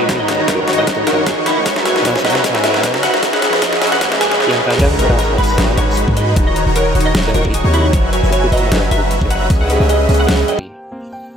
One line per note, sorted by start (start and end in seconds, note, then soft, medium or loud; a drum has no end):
0.00 1.82 A#4 medium
0.00 riser medium
0.09 0.37 D#3 medium
0.09 0.37 D#4 medium
0.09 0.28 F#4 medium
0.09 0.37 F#4 medium
0.09 0.37 C#5 medium
0.09 0.37 A#5 medium
0.09 kick loud
0.09 snare medium
0.09 closed hi-hat medium
0.19 0.78 D#5 medium
0.19 0.37 D#5 medium
0.28 0.48 F#4 loud
0.28 snare medium
0.28 closed hi-hat medium
0.39 0.66 D#1 medium
0.39 0.66 D#3 medium
0.39 0.66 D#4 medium
0.39 0.66 F#4 medium
0.39 0.58 C#5 medium
0.39 0.66 C#5 medium
0.39 0.66 A#5 medium
0.48 0.67 F#4 loud
0.48 0.66 A#4 medium
0.48 kick medium
0.48 snare medium
0.48 closed hi-hat medium
0.59 0.97 C#5 medium
0.68 0.85 D#3 medium
0.68 0.85 D#4 medium
0.68 0.87 F#4 medium
0.68 0.85 F#4 medium
0.68 0.85 C#5 medium
0.68 0.85 C#6 loud
0.68 snare medium
0.68 closed hi-hat soft
0.73 closed hi-hat medium
0.78 0.96 D#5 medium
0.78 1.37 D#5 medium
0.87 1.05 D#3 medium
0.87 1.05 D#4 medium
0.87 1.06 F#4 loud
0.87 1.05 F#4 medium
0.87 1.05 C#5 medium
0.87 1.05 A#5 medium
0.87 kick medium
0.87 snare medium
0.87 closed hi-hat medium
0.98 1.17 C#5 medium
1.07 1.35 D#3 medium
1.07 1.35 D#4 medium
1.07 1.26 F#4 loud
1.07 1.35 F#4 medium
1.07 1.19 A#4 medium
1.07 1.35 C#5 medium
1.07 1.35 C#6 medium
1.07 snare medium
1.07 closed hi-hat medium
1.17 1.56 C#5 medium
1.26 1.46 F#4 medium
1.26 1.39 G#4 medium
1.26 kick medium
1.26 snare medium
1.26 closed hi-hat medium
1.37 1.64 D#3 medium
1.37 1.64 D#4 medium
1.37 1.64 F#4 medium
1.37 1.64 C#5 medium
1.37 3.15 D#5 medium
1.37 1.64 C#6 loud
1.46 1.58 E4 medium
1.46 1.65 F#4 loud
1.46 snare medium
1.46 closed hi-hat medium
1.57 1.95 C#5 medium
1.66 1.93 F#3 medium
1.66 1.85 F#4 loud
1.66 1.94 F#4 medium
1.66 1.93 B4 medium
1.66 1.78 C#5 loud
1.66 1.93 E5 medium
1.66 1.94 G#5 medium
1.66 kick loud
1.66 snare medium
1.66 closed hi-hat medium
1.76 2.15 B4 medium
1.76 snare medium
1.85 2.05 F#4 medium
1.85 1.98 C#5 medium
1.85 snare loud
1.85 closed hi-hat medium
1.96 2.22 F#3 medium
1.96 2.22 F#4 medium
1.96 2.22 B4 medium
1.96 2.54 C#5 medium
1.96 2.22 E5 medium
1.96 2.22 G#5 medium
1.96 snare medium
2.05 2.24 F#4 loud
2.05 2.17 C#5 medium
2.05 kick loud
2.05 snare medium
2.05 closed hi-hat medium
2.16 2.35 B4 medium
2.16 snare medium
2.25 2.43 F#1 medium
2.25 2.42 F#3 medium
2.25 2.44 F#4 loud
2.25 2.42 F#4 medium
2.25 2.42 B4 medium
2.25 2.48 D#5 medium
2.25 2.42 E5 medium
2.25 2.42 A#5 loud
2.25 snare medium
2.25 closed hi-hat soft
2.30 closed hi-hat medium
2.35 2.74 B4 medium
2.35 snare medium
2.44 2.62 F#3 medium
2.44 2.63 F#4 medium
2.44 2.62 F#4 medium
2.44 2.62 B4 medium
2.44 2.62 E5 medium
2.44 2.62 G#5 medium
2.44 kick medium
2.44 snare loud
2.44 closed hi-hat medium
2.55 3.13 C#5 medium
2.55 snare medium
2.64 2.91 F#3 medium
2.64 2.83 F#4 loud
2.64 2.91 F#4 medium
2.64 2.91 B4 medium
2.64 2.87 E5 medium
2.64 2.91 E5 medium
2.64 2.91 A#5 medium
2.64 snare loud
2.64 closed hi-hat medium
2.74 2.93 B4 medium
2.74 snare medium
2.83 3.02 F#4 loud
2.83 kick loud
2.83 snare loud
2.83 closed hi-hat medium
2.94 3.20 F#3 medium
2.94 3.20 F#4 medium
2.94 3.20 B4 medium
2.94 4.59 B4 medium
2.94 3.20 E5 medium
2.94 3.20 A#5 loud
2.94 snare medium
3.03 4.79 F#4 medium
3.03 3.21 F#5 loud
3.03 snare loud
3.03 closed hi-hat medium
3.13 3.33 C#5 medium
3.13 snare medium
3.23 3.50 C#4 medium
3.23 3.42 G#4 loud
3.23 3.50 G#4 medium
3.23 3.50 B4 medium
3.23 3.50 D#5 medium
3.23 3.50 E5 medium
3.23 kick loud
3.23 snare loud
3.23 closed hi-hat medium
3.33 3.52 C#5 medium
3.33 3.51 F#5 medium
3.33 snare medium
3.42 3.61 G#4 loud
3.42 snare loud
3.42 closed hi-hat medium
3.53 3.80 C#2 loud
3.53 3.79 C#4 medium
3.53 3.79 G#4 medium
3.53 3.79 B4 medium
3.53 3.91 C#5 medium
3.53 3.79 D#5 medium
3.53 3.79 E5 loud
3.53 snare medium
3.62 3.81 G#4 medium
3.62 3.80 D#5 medium
3.62 kick loud
3.62 snare loud
3.62 closed hi-hat medium
3.72 4.40 D#5 medium
3.72 snare medium
3.81 3.99 C#2 loud
3.81 3.99 C#4 medium
3.81 4.01 G#4 loud
3.81 3.99 G#4 medium
3.81 3.99 B4 medium
3.81 3.99 D#5 medium
3.81 3.99 E5 loud
3.81 snare loud
3.81 closed hi-hat medium
3.87 closed hi-hat medium
3.92 4.11 C#5 medium
3.92 4.09 F#5 medium
3.92 snare loud
4.01 4.19 C#4 medium
4.01 4.20 G#4 loud
4.01 4.19 G#4 medium
4.01 4.19 B4 medium
4.01 4.19 D#5 medium
4.01 4.19 E5 medium
4.01 kick loud
4.01 snare loud
4.01 closed hi-hat medium
4.01 swell medium
4.11 4.31 C#5 medium
4.11 snare loud
4.21 4.50 G#4 medium
4.21 4.33 G#5 medium
4.21 snare loud
4.21 closed hi-hat medium
4.31 4.70 C#5 medium
4.31 snare medium
4.40 6.19 D#5 medium
4.40 snare medium
4.51 6.78 G#4 medium
4.51 snare medium
4.60 4.96 B4 loud
4.70 6.47 C#5 medium
4.70 snare medium
4.79 5.08 G#1 medium
4.79 5.07 G#3 medium
4.79 5.07 D#4 medium
4.79 4.99 F#4 loud
4.79 5.07 F#4 medium
4.79 4.92 A#4 loud
4.79 5.07 B4 medium
4.79 5.07 A#5 medium
4.79 kick loud
4.79 closed hi-hat medium
4.79 crash loud
4.79 sub drop medium
4.90 5.16 A#4 medium
4.99 5.18 F#4 medium
4.99 5.11 A#4 medium
4.99 closed hi-hat medium
5.10 5.37 G#1 medium
5.10 5.36 G#3 medium
5.10 5.36 D#4 medium
5.10 5.36 F#4 medium
5.10 5.35 B4 medium
5.10 5.36 B4 medium
5.10 5.36 A#5 loud
5.18 5.38 F#4 loud
5.18 5.31 A#4 medium
5.18 closed hi-hat medium
5.29 5.49 A#4 medium
5.38 5.56 G#1 loud
5.38 5.56 G#3 medium
5.38 5.56 D#4 medium
5.38 5.58 F#4 loud
5.38 5.56 F#4 medium
5.38 5.62 B4 medium
5.38 5.56 B4 medium
5.38 5.56 B5 loud
5.38 closed hi-hat soft
5.44 closed hi-hat medium
5.49 5.75 A#4 medium
5.58 5.76 G#1 loud
5.58 5.75 G#3 medium
5.58 5.75 D#4 medium
5.58 5.75 F#4 medium
5.58 5.77 F#4 medium
5.58 5.75 B4 medium
5.58 5.75 A#5 medium
5.58 snare loud
5.58 closed hi-hat medium
5.69 5.94 B4 medium
5.77 6.06 G#1 medium
5.77 6.05 G#3 medium
5.77 6.05 D#4 medium
5.77 5.97 F#4 loud
5.77 6.05 F#4 medium
5.77 6.05 B4 medium
5.77 6.01 C#5 medium
5.77 6.05 B5 medium
5.77 closed hi-hat medium
5.88 6.07 A#4 medium
5.97 6.16 F#4 loud
5.97 closed hi-hat medium
6.08 6.35 G#2 loud
6.08 6.34 G#3 medium
6.08 6.34 D#4 medium
6.08 6.34 F#4 medium
6.08 6.33 A#4 medium
6.08 6.34 B4 medium
6.08 6.34 B5 loud
6.08 kick medium
6.17 6.36 F#4 medium
6.17 6.35 D#5 loud
6.17 closed hi-hat medium
6.27 8.23 B4 medium
6.36 6.64 D#1 medium
6.36 6.64 D#3 medium
6.36 6.64 D#4 medium
6.36 6.64 F#4 medium
6.36 6.56 F#4 loud
6.36 6.64 C#5 medium
6.36 6.64 A#5 medium
6.36 kick loud
6.36 closed hi-hat medium
6.47 6.66 C#5 medium
6.47 6.64 D#5 medium
6.56 6.75 F#4 loud
6.56 closed hi-hat medium
6.66 6.93 D#1 loud
6.66 6.93 D#3 medium
6.66 6.93 D#4 medium
6.66 6.93 F#4 medium
6.66 6.93 C#5 medium
6.66 7.05 C#5 medium
6.66 6.93 A#5 loud
6.76 6.95 F#4 medium
6.76 6.93 A#4 medium
6.76 closed hi-hat medium
6.86 7.45 D#5 medium
6.95 7.13 D#1 loud
6.95 7.13 D#3 medium
6.95 7.13 D#4 medium
6.95 7.13 F#4 medium
6.95 7.14 F#4 loud
6.95 7.13 C#5 medium
6.95 7.13 C#6 loud
6.95 closed hi-hat soft
7.01 closed hi-hat medium
7.06 7.25 C#5 medium
7.06 7.23 D#5 medium
7.15 7.33 D#1 loud
7.15 7.32 D#3 medium
7.15 7.32 D#4 medium
7.15 7.34 F#4 loud
7.15 7.32 F#4 medium
7.15 7.32 C#5 medium
7.15 7.32 A#5 medium
7.15 snare loud
7.15 closed hi-hat medium
7.25 7.64 C#5 medium
7.34 7.62 D#1 medium
7.34 7.62 D#3 medium
7.34 7.62 D#4 medium
7.34 7.62 F#4 medium
7.34 7.54 F#4 medium
7.34 7.47 A#4 medium
7.34 7.62 C#5 medium
7.34 7.62 C#6 medium
7.34 closed hi-hat medium
7.45 9.23 D#5 medium
7.45 kick medium
7.54 7.73 F#4 loud
7.54 7.66 G#4 medium
7.54 closed hi-hat medium
7.64 7.91 D#2 loud
7.64 7.91 D#3 medium
7.64 7.91 D#4 medium
7.64 7.91 F#4 medium
7.64 7.84 C#5 medium
7.64 7.91 C#5 medium
7.64 7.91 C#6 loud
7.73 7.86 E4 medium
7.73 7.93 F#4 loud
7.73 closed hi-hat medium
7.84 8.03 C#5 medium
7.93 8.21 F#1 medium
7.93 8.21 F#3 medium
7.93 8.21 F#4 medium
7.93 8.21 B4 medium
7.93 8.06 C#5 loud
7.93 8.21 E5 medium
7.93 8.21 G#5 medium
7.93 kick loud
7.93 closed hi-hat medium
8.04 8.62 C#5 medium
8.13 8.32 F#4 loud
8.13 8.25 C#5 medium
8.13 closed hi-hat medium
8.23 8.50 F#1 loud
8.23 8.50 F#3 medium
8.23 8.50 F#4 medium
8.23 8.43 B4 medium
8.23 8.50 B4 medium
8.23 8.50 E5 medium
8.23 8.50 G#5 loud
8.32 8.52 F#4 loud
8.32 8.45 C#5 medium
8.32 closed hi-hat medium
8.43 8.82 B4 medium
8.52 8.70 F#1 medium
8.52 8.70 F#3 medium
8.52 8.70 F#4 medium
8.52 8.71 F#4 medium
8.52 8.70 B4 medium
8.52 8.76 D#5 medium
8.52 8.70 E5 medium
8.52 8.70 A#5 loud
8.52 closed hi-hat soft
8.57 closed hi-hat medium
8.63 9.21 C#5 medium
8.72 8.90 F#1 loud
8.72 8.89 F#3 medium
8.72 8.89 F#4 medium
8.72 8.91 F#4 loud
8.72 8.89 B4 medium
8.72 8.89 E5 medium
8.72 8.89 G#5 medium
8.72 snare loud
8.72 closed hi-hat medium
8.82 9.02 B4 medium
8.91 9.19 F#1 loud
8.91 9.19 F#3 medium
8.91 9.19 F#4 medium
8.91 9.11 F#4 loud
8.91 9.19 B4 medium
8.91 9.19 E5 medium
8.91 9.15 E5 medium
8.91 9.19 A#5 medium
8.91 closed hi-hat medium
9.02 9.41 B4 medium
9.11 9.30 F#4 medium
9.11 closed hi-hat medium
9.21 9.48 F#1 loud
9.21 9.48 F#3 medium
9.21 9.48 F#4 medium
9.21 9.48 B4 medium
9.21 9.60 C#5 medium
9.21 9.48 E5 medium
9.21 9.48 A#5 loud
9.21 kick medium
9.30 10.60 F#4 loud
9.30 9.48 F#5 medium
9.30 closed hi-hat medium
9.41 10.60 B4 medium
9.50 9.78 C#2 loud
9.50 9.78 C#4 medium
9.50 9.78 G#4 medium
9.50 9.69 G#4 loud
9.50 9.78 B4 medium
9.50 9.78 D#5 medium
9.50 9.78 E5 medium
9.50 kick loud
9.50 closed hi-hat medium
9.61 10.00 C#5 medium
9.61 9.78 F#5 loud
9.70 9.89 G#4 medium
9.70 closed hi-hat medium
9.80 10.07 C#2 medium
9.80 10.07 C#4 medium
9.80 10.07 G#4 medium
9.80 10.07 B4 medium
9.80 10.07 D#5 medium
9.80 10.39 D#5 medium
9.80 10.07 E5 loud
9.89 10.09 G#4 loud
9.89 10.07 D#5 medium
9.89 closed hi-hat medium
10.00 10.19 C#5 medium
10.09 10.27 C#2 loud
10.09 10.26 C#4 medium
10.09 10.26 G#4 medium
10.09 10.28 G#4 loud
10.09 10.26 B4 medium
10.09 10.26 D#5 medium
10.09 10.26 E5 loud
10.09 closed hi-hat soft
10.14 closed hi-hat medium
10.20 10.58 C#5 medium
10.20 10.37 F#5 medium
10.29 10.44 C#2 loud
10.29 10.46 C#4 medium
10.29 10.46 G#4 medium
10.29 10.48 G#4 medium
10.29 10.46 B4 medium
10.29 10.46 D#5 medium
10.29 10.46 E5 medium
10.29 snare loud
10.29 closed hi-hat medium
10.39 10.60 D#5 medium
10.48 10.60 G#4 loud
10.48 10.60 D#5 medium
10.48 closed hi-hat medium